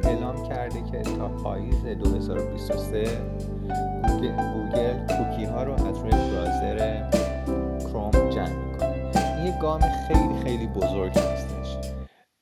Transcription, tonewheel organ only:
\new Staff \with { instrumentName = "Tonewheel organ" } { \time 6/8 \key c \lydian \tempo 4. = 59 <e a b a'>2. | <d g a g'>2. | <e b a'>2. | r2. |
r2. | r2. | }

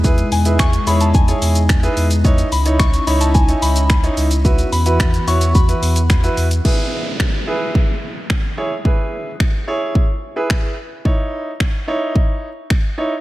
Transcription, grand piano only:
\new Staff \with { instrumentName = "Grand piano" } { \time 4/4 \key e \major \tempo 4 = 109 <e' gis' b'>8 r16 <e' gis' b'>8 r16 <e' gis' cis''>8 r16 <e' gis' cis''>8 r8 <e' gis' b'>8 r16 | <dis' e' cis''>8 r16 <dis' e' cis''>8 r16 <dis' e' cis''>8 r16 <dis' e' cis''>8 r8 <dis' e' cis''>8 r16 | <e' fis' b'>8 r16 <e' fis' b'>8 r16 <e' fis' cis''>8 r16 <e' fis' b'>8 r8 <e' fis' b'>8 r16 | <e' gis' b'>8. r8. <e' gis' b'>4 r4 <e' gis' cis''>16 r16 |
<e' gis' b'>8. r8. <e' gis' cis''>8. r8 <e' gis' b'>8. r8 | <dis' e' cis''>8. r8. <dis' e' cis''>4 r4 <dis' e' cis''>16 r16 | }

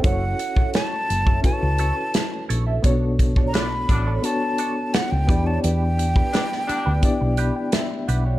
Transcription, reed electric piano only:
\new Staff \with { instrumentName = "Reed electric piano" } { \time 4/4 \key b \minor \tempo 4 = 86 << { r1 | r1 | r2 r8 b''16 g''16 e''8 fis''8 | } \\ { <cis' e' fis' a' c'' cis''>4~ <cis' e' fis' a' c'' cis''>16 r8. <cis' e' fis' a' b' cis''>4~ <cis' e' fis' a' b' cis''>16 r8. | <b cis' d' fis' a' cis''>4~ <b cis' d' fis' a' cis''>16 r8. <b d' fis' a' cis''>4~ <b d' fis' a' cis''>16 r16 <b d' e' g' d''>8~ | <b d' e' g' d''>4 r4 <b d' e' g' d''>4~ <b d' e' g' d''>16 r8. | } >> }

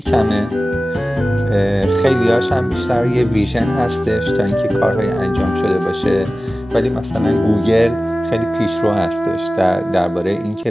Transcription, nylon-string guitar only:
\new Staff \with { instrumentName = "Nylon-string guitar" } { \time 4/4 \key e \minor \tempo 4 = 136 << { <b d' g'>8 <b d' g'>8 <b d' g'>8 r8 <b eis' a'>8 <b eis' a'>4. | <cis' e' a'>4 <cis' e' a'>4 <b ees' a'>4 <b ees' a'>8 r8 | <b d' g'>4 r8 <b d' g'>4 <b d' g'>4. | <b d' g'>4 r8 <b d' g'>4. <b d' g'>8 r8 |
<e b d' g'>1~ | <e b d' g'>1 | } \\ { e2 cis2 | fis2 f2 | e2 b,2 | e2 b,2 |
r1 | r1 | } >> }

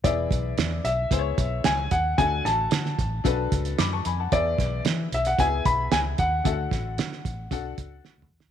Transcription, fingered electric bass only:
\new Staff \with { instrumentName = "Fingered electric bass" } { \clef bass \time 4/4 \key e \mixolydian \tempo 4 = 112 e,,8 b,,8 e,8 b,,8 cis,8 b,,8 cis,8 dis,8 | d,8 a,,8 d8 a,,8 b,,8 cis,8 fis,8 f,8 | e,8 b,,8 e8 b,,8 cis,8 b,,8 cis,8 dis,8 | d,8 a,,8 d8 a,,8 b,,8 cis,8 r16 d,16 e,16 dis,16 | }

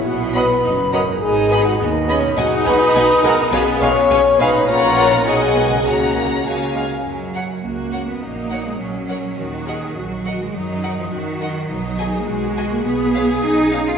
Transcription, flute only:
\new Staff \with { instrumentName = "Flute" } { \time 2/4 \key gis \minor \tempo 4 = 103 fis''8 b''4 ais''8 | gis''8. fis''16 dis''4 | \key fis \major fis''8 b''4 ais''8 | gis''8 cis'''4 b''8 |
cis'''8. ais''16 gis''8. r16 | fis''4 r4 | r2 | r2 |
r2 | r2 | r2 | r2 | }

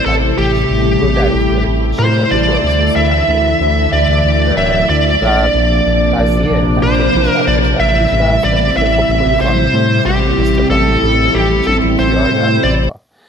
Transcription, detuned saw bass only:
\new Staff \with { instrumentName = "Detuned saw bass" } { \clef bass \time 4/4 \key a \phrygian \tempo 4 = 93 a,,8 a,,8 a,,8 a,,8 a,,16 a,,16 a,,8 a,8 a,,8 | d,8 d,8 d,8 d,8 d,16 d,16 d,8 d,,8 d,8 | bes,,8 bes,,8 bes,,8 bes,,8 bes,,16 bes,,16 bes,,8 bes,,16 r16 bes,,8 | a,,8 a,,8 a,,8 a,,8 a,,16 a,,16 a,,8 a,8 a,,8 |
a,,8 a,,8 a,,8 a,,8 a,,16 a,,16 a,,8 a,8 a,,8 | }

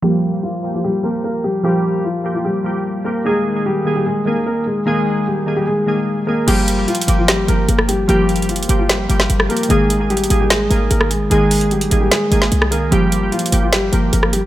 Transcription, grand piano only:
\new Staff \with { instrumentName = "Grand piano" } { \time 4/4 \key g \phrygian \tempo 4 = 149 <g g'>4 <f f'>8. <f f'>16 <g g'>8 <bes bes'>8 <bes bes'>8 <g g'>8 | <g g'>4 <f f'>8. <f f'>16 <g g'>4. <bes bes'>8 | <aes aes'>4 <g g'>8. <g g'>16 <aes aes'>8 <bes bes'>8 <bes bes'>8 <aes aes'>8 | <aes aes'>4 <g g'>8. <g g'>16 <aes aes'>4. <bes bes'>8 |
<g g'>4 <f f'>8. <f f'>16 <g g'>8 <bes bes'>8 <bes bes'>8 <g g'>8 | <g g'>4 <f f'>8. <f f'>16 <g g'>4. <bes bes'>8 | <aes aes'>4 <g g'>8. <g g'>16 <aes aes'>8 <bes bes'>8 <bes bes'>8 <aes aes'>8 | <aes aes'>4 <g g'>8. <g g'>16 <aes aes'>4. <bes bes'>8 |
<g g'>4 <f f'>8. <f f'>16 <g g'>8 <bes bes'>8 <bes bes'>8 <g g'>8 | }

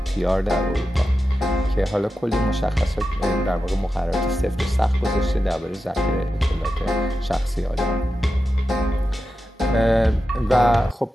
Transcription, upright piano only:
\new Staff \with { instrumentName = "Upright piano" } { \time 4/4 \key f \minor \tempo 4 = 66 r8 <f' aes' c''>16 r8. <f' aes' c''>16 <aes' c''>16 r8 <f' aes' c''>16 r8. <f' aes' c''>16 r16 | r8 <f' aes' c''>16 r8. <f' aes' c''>16 <aes' c''>16 r8 <f' aes' c''>16 r8. <f' aes' c''>16 r16 | r8 <f' aes' c''>16 r8. <f' aes' c''>16 <aes' c''>16 r8 <f' aes' c''>16 r8. <f' aes' c''>16 r16 | }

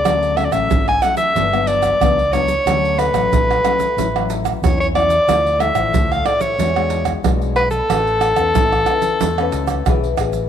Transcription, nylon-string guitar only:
\new Staff \with { instrumentName = "Nylon-string guitar" } { \time 4/4 \key a \major \tempo 4 = 92 << { <fis a cis'>8 <fis a cis'>16 <fis a cis'>8. <fis a cis'>8 <fis b d'>16 <fis b d'>8. <fis b d'>16 r16 <fis b d'>16 r16 | <fis a cis'>8 <fis a cis'>16 <fis a cis'>8. <fis a cis'>16 r16 <fis cis' e'>16 <fis cis' e'>8. <fis cis' e'>8 <fis cis' e'>16 r16 | <f a e'>8 <f a e'>16 <f a e'>8. <f a e'>8 <gis d' fis'>16 <gis d' fis'>8. <gis d' fis'>8. r16 | <cis' b'>8. <cis' b'>8. <cis' b'>8 r16 <cis' b'>8. <cis' gis' b'>16 r16 <cis' gis' b'>16 r16 | } \\ { d4 r4 g,4 r4 | d4 a,4 a,4 e4 | d4 a,4 e4 b,4 | a4 e4 a4 e4 | } >> }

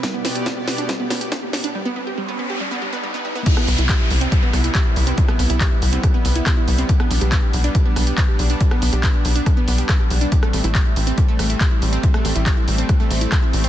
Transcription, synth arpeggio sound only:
\new Staff \with { instrumentName = "Synth arpeggio sound" } { \time 4/4 \key c \major \tempo 4 = 140 g16 b16 b16 g'16 b'16 g'16 r16 d'16 g16 b16 b16 g'16 b'16 g'16 r16 d'16 | g16 b16 b16 g'16 g16 b16 b16 g'16 g16 b16 g16 b16 g16 b16 g16 b16 | g16 b16 b16 e'16 g'16 e'16 r16 c'16 g16 b16 b16 e'16 g'16 e'16 r16 c'16 | g16 b16 b16 e'16 g'16 e'16 r16 c'16 g16 b16 b16 e'16 g'16 e'16 r16 c'16 |
g16 b16 b16 g'16 b'16 g'16 r16 d'16 g16 b16 b16 g'16 b'16 g'16 r16 d'16 | g16 b16 b16 g'16 r16 g'16 r16 d'16 g16 b16 b16 g'16 b'16 g'16 r16 d'16 | g16 a16 a16 e'16 g'16 e'16 r16 c'16 g16 a16 a16 e'16 g'16 e'16 r16 c'16 | g16 a16 a16 e'16 g'16 e'16 r16 c'16 g16 a16 a16 e'16 g'16 e'16 r16 c'16 | }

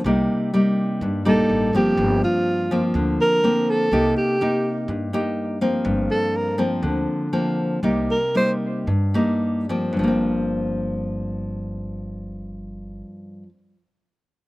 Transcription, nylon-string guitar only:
\new Staff \with { instrumentName = "Nylon-string guitar" } { \time 4/4 \key g \minor \tempo 4 = 122 << { <g bes ees'>4 <g bes ees'>4. <g bes ees'>4 <f bes c'>8~ | <f bes c'>4. <f bes c'>4. <f bes c'>4 | <bes ees' g'>4 <bes ees' g'>4. <bes ees' g'>4 <f bes c'>8~ | <f bes c'>4. <f bes c'>4. <f bes c'>4 |
<g bes ees'>8 r8 <g bes ees'>4 r8 <g bes ees'>4 <f bes c'>8~ | <f bes c'>4 r2. | r1 | } \\ { c2 g,2 | g,2 d2 | c2 g,2 | g,2 d2 |
c2 g,2 | <g, f bes c'>1~ | <g, f bes c'>1 | } >> }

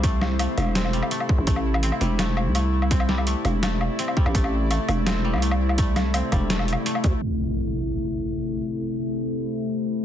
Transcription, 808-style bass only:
\new Staff \with { instrumentName = "808-style bass" } { \clef bass \time 4/4 \key a \minor \tempo 4 = 167 c,4~ c,16 r16 e,,4~ e,,16 r4 a,,16 | a,,4~ a,,16 r16 e,,4~ e,,16 c,4~ c,16~ | c,4~ c,16 r16 e,,4~ e,,16 r4 a,,16 | a,,4~ a,,16 r16 e,,4~ e,,16 c,4~ c,16~ |
c,4~ c,16 r16 e,,4~ e,,16 r8. d,16 r16 | r1 | r1 | }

